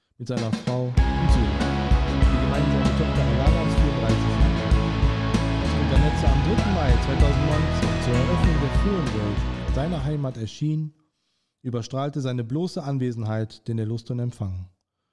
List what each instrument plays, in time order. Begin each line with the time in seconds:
0.37 snare
0.53 snare
0.67 snare
0.97 fingered electric bass C#2, overdriven electric guitar C#3 G#3 C#4 E4, string machine C#4 B4 E5, clean electric guitar G#5, kick, ride
1.28 fingered electric bass C#2, overdriven electric guitar G#3 C#4 E4, kick, ride
1.58 fingered electric bass C#2, overdriven electric guitar C#3 G#3 C#4 E4, clean electric guitar F#5, snare, ride
1.90 fingered electric bass C#2, overdriven electric guitar G#3 C#4 E4, kick, ride
2.08 snare
2.21 fingered electric bass C#2, overdriven electric guitar C#3 G#3 C#4, clean electric guitar E5, kick, ride
2.26 overdriven electric guitar E4
2.54 fingered electric bass C#2, overdriven electric guitar G#3 C#4 E4, ride
2.82 fingered electric bass C#2, overdriven electric guitar C#3 G#3, clean electric guitar E5, snare, ride
2.87 overdriven electric guitar C#4 E4
3.15 fingered electric bass C#2, overdriven electric guitar G#3 C#4 E4, ride
3.45 fingered electric bass A1, overdriven electric guitar A2 E3 A3, string machine A4 G#5, clean electric guitar C#5, kick, ride
3.50 overdriven electric guitar C#4 E4
3.76 fingered electric bass A1, distorted electric guitar E3 A3, overdriven electric guitar C#4 E4, kick, ride
3.81 overdriven electric guitar A3
4.08 fingered electric bass A1, distorted electric guitar A2, overdriven electric guitar E3 A3 C#4 E4, snare, ride
4.39 fingered electric bass A1, distorted electric guitar E3, overdriven electric guitar A3 C#4 E4, kick, ride
4.56 snare
4.71 fingered electric bass A1, overdriven electric guitar A2 E3 A3 C#4 E4, kick, ride
5.02 fingered electric bass A1, overdriven electric guitar C#4 E4, kick, ride
5.07 overdriven electric guitar A3
5.33 fingered electric bass A1, distorted electric guitar A2, overdriven electric guitar E3 A3 C#4, snare, ride
5.37 overdriven electric guitar E4
5.64 fingered electric bass D#2, distorted electric guitar E3 A3, overdriven electric guitar C#4 E4, snare, ride
5.68 overdriven electric guitar A3
5.95 fingered electric bass E1, distorted electric guitar E2 B2, overdriven electric guitar E3 G#3, string machine E4 B4, clean electric guitar G#5, kick, ride
5.99 overdriven electric guitar B3 E4
6.25 fingered electric bass E1, distorted electric guitar B2 E3, overdriven electric guitar B3 E4, kick, ride
6.30 overdriven electric guitar G#3
6.57 fingered electric bass E1, distorted electric guitar E2 B2, overdriven electric guitar E3 G#3, clean electric guitar F#5, snare, ride
6.61 overdriven electric guitar B3 E4
6.87 fingered electric bass E1, distorted electric guitar B2 E3, overdriven electric guitar B3 E4, kick, ride
6.92 overdriven electric guitar G#3
7.20 fingered electric bass E1, overdriven electric guitar E3 G#3 B3, clean electric guitar E5, kick, ride
7.24 overdriven electric guitar E4
7.51 fingered electric bass E1, overdriven electric guitar G#3 B3 E4, clean electric guitar D#5, ride
7.81 fingered electric bass E1, distorted electric guitar E2 B2, overdriven electric guitar E3 G#3 B3, snare, ride
7.86 overdriven electric guitar E4
8.12 fingered electric bass E1, distorted electric guitar B2 E3, overdriven electric guitar G#3 B3 E4, clean electric guitar C#5, snare, ride
8.43 fingered electric bass B1, overdriven electric guitar B2 F#3 A3 D#4, distorted electric guitar B3, string machine D#4 B4 A5, clean electric guitar D#5, kick, ride
8.74 fingered electric bass B1, overdriven electric guitar A3 D#4, distorted electric guitar B3, kick, ride
8.79 overdriven electric guitar F#3
9.06 fingered electric bass B1, overdriven electric guitar B2 F#3 A3, distorted electric guitar B3, snare, ride
9.10 overdriven electric guitar D#4
9.37 fingered electric bass B1, overdriven electric guitar A3 D#4, distorted electric guitar B3, kick, ride
9.41 overdriven electric guitar F#3
9.54 snare
9.68 fingered electric bass B1, overdriven electric guitar B2 F#3 A3, kick, ride
9.72 overdriven electric guitar D#4
9.99 fingered electric bass B1, overdriven electric guitar F#3 A3 D#4, kick, ride
10.30 fingered electric bass B1, overdriven electric guitar B2 F#3 A3 D#4, distorted electric guitar B3, snare, ride
10.61 fingered electric bass B1, overdriven electric guitar A3 D#4, distorted electric guitar B3, ride
10.66 overdriven electric guitar F#3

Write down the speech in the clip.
mit seiner Frau in Zürich. Die gemeinsame Tochter Alana ist 34 Jahre alt. Als Günter Netzer am 3. Mai 2019 zur Eröffnung der Fohlenwelt in seiner Heimat erschien, überstrahlte seine bloße Anwesenheit den erlusteren Empfang.